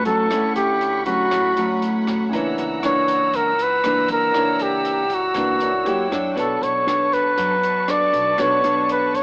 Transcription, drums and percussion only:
0.05 kick soft
0.05 closed hi-hat soft
0.31 kick medium
0.31 cross-stick soft
0.31 closed hi-hat medium
0.56 closed hi-hat soft
0.81 closed hi-hat soft
1.06 kick soft
1.06 closed hi-hat soft
1.31 kick soft
1.31 cross-stick medium
1.31 closed hi-hat soft
1.57 closed hi-hat soft
1.82 closed hi-hat soft
2.07 kick medium
2.07 cross-stick medium
2.07 closed hi-hat soft
2.33 kick medium
2.33 closed hi-hat soft
2.58 closed hi-hat soft
2.83 cross-stick medium
2.83 closed hi-hat soft
3.08 kick soft
3.08 closed hi-hat soft
3.33 kick medium
3.33 closed hi-hat medium
3.59 closed hi-hat soft
3.84 cross-stick medium
3.84 closed hi-hat soft
4.08 kick medium
4.08 closed hi-hat soft
4.34 kick medium
4.34 cross-stick soft
4.34 closed hi-hat soft
4.59 closed hi-hat soft
4.85 closed hi-hat soft
5.10 kick medium
5.10 closed hi-hat soft
5.34 kick soft
5.34 cross-stick medium
5.34 closed hi-hat medium
5.60 closed hi-hat soft
5.86 closed hi-hat soft
6.11 kick soft
6.11 cross-stick medium
6.11 closed hi-hat soft
6.37 kick medium
6.37 closed hi-hat soft
6.63 closed hi-hat soft
6.88 cross-stick medium
6.88 closed hi-hat soft
7.12 kick soft
7.12 closed hi-hat soft
7.38 kick soft
7.38 closed hi-hat medium
7.63 closed hi-hat soft
7.88 cross-stick medium
7.88 closed hi-hat soft
8.13 kick soft
8.13 closed hi-hat soft
8.38 kick medium
8.38 cross-stick medium
8.38 closed hi-hat medium
8.64 closed hi-hat soft
8.89 closed hi-hat soft
9.14 kick soft
9.14 closed hi-hat soft

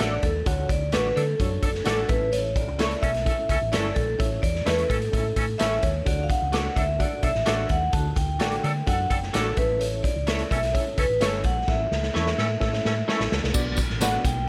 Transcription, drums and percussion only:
0.00 snare loud
0.23 kick medium
0.23 closed hi-hat medium
0.46 kick loud
0.46 closed hi-hat medium
0.69 kick medium
0.69 closed hi-hat medium
0.92 snare loud
0.92 closed hi-hat medium
1.17 closed hi-hat medium
1.40 kick medium
1.40 closed hi-hat medium
1.63 kick medium
1.63 closed hi-hat medium
1.75 snare soft
1.85 snare loud
1.85 closed hi-hat medium
2.09 kick medium
2.09 closed hi-hat medium
2.33 closed hi-hat medium
2.56 kick medium
2.56 closed hi-hat medium
2.79 snare loud
2.79 closed hi-hat medium
2.91 closed hi-hat soft
3.03 kick medium
3.03 closed hi-hat medium
3.14 snare soft
3.14 closed hi-hat soft
3.26 kick medium
3.26 closed hi-hat medium
3.49 kick medium
3.49 closed hi-hat medium
3.73 snare loud
3.73 closed hi-hat medium
3.96 kick medium
3.96 closed hi-hat medium
4.20 kick loud
4.20 closed hi-hat medium
4.43 kick medium
4.43 closed hi-hat medium
4.56 snare soft
4.66 snare loud
4.66 closed hi-hat medium
4.78 closed hi-hat soft
4.90 kick medium
4.90 closed hi-hat medium
5.02 closed hi-hat soft
5.13 kick medium
5.13 closed hi-hat medium
5.36 kick medium
5.36 closed hi-hat medium
5.59 snare loud
5.59 closed hi-hat medium
5.83 kick medium
5.83 closed hi-hat medium
6.06 kick loud
6.06 closed hi-hat medium
6.30 kick medium
6.30 closed hi-hat medium
6.53 snare loud
6.53 closed hi-hat medium
6.76 kick medium
6.76 closed hi-hat medium
7.00 kick medium
7.00 closed hi-hat medium
7.23 kick medium
7.23 closed hi-hat medium
7.35 snare soft
7.46 snare loud
7.46 closed hi-hat medium
7.69 kick medium
7.69 closed hi-hat medium
7.93 kick loud
7.93 closed hi-hat medium
8.16 kick medium
8.16 closed hi-hat medium
8.40 snare loud
8.40 closed hi-hat medium
8.52 closed hi-hat soft
8.64 closed hi-hat medium
8.87 kick medium
8.87 closed hi-hat medium
9.11 kick medium
9.11 closed hi-hat medium
9.23 snare soft
9.34 snare loud
9.34 closed hi-hat medium
9.57 kick medium
9.57 closed hi-hat medium
9.81 closed hi-hat medium
10.04 kick medium
10.04 closed hi-hat medium
10.27 snare loud
10.27 closed hi-hat medium
10.39 closed hi-hat soft
10.51 kick medium
10.51 closed hi-hat medium
10.63 snare soft
10.63 closed hi-hat soft
10.75 kick medium
10.75 closed hi-hat medium
10.98 kick medium
10.98 closed hi-hat medium
11.21 snare loud
11.21 closed hi-hat medium
11.44 kick medium
11.44 closed hi-hat medium
11.68 kick loud
11.68 snare soft
11.92 snare medium
12.03 snare soft
12.15 snare medium
12.27 snare medium
12.38 snare medium
12.61 kick medium
12.61 snare medium
12.73 snare medium
12.85 snare medium
13.09 snare medium
13.20 snare medium
13.32 snare medium
13.44 snare medium
13.54 kick loud
13.54 crash medium
13.54 tambourine medium
13.77 kick medium
13.77 closed hi-hat medium
13.77 tambourine medium
13.90 snare soft
14.01 snare loud
14.01 closed hi-hat medium
14.01 tambourine medium
14.25 kick medium
14.25 closed hi-hat medium
14.25 tambourine medium

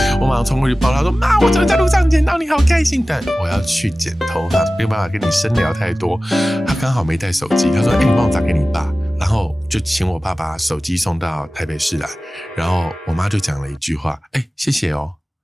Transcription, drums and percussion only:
0.81 snare medium
0.81 hi-hat pedal medium
1.39 snare soft
1.67 brush sweep soft
1.67 snare soft
2.58 snare medium
2.58 hi-hat pedal soft
3.21 snare soft
3.52 brush sweep soft
3.52 snare soft
4.50 snare medium
4.50 hi-hat pedal medium
5.21 snare soft
5.54 brush sweep soft
5.54 snare soft
6.68 snare medium
6.68 hi-hat pedal soft
7.89 kick medium
7.89 crash medium
8.74 cymbal swell soft

